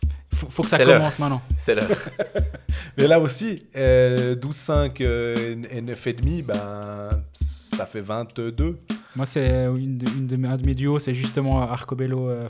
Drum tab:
HH |xxxxxxxx|xxxxxxxx|xxxxxxxx|xxxxxxxx|
SD |--o---o-|--o---o-|--o---o-|--o---o-|
BD |oo---o--|oo---o--|oo---o--|oo---o--|

HH |xxxxxxxx|
SD |--o---o-|
BD |o---o--o|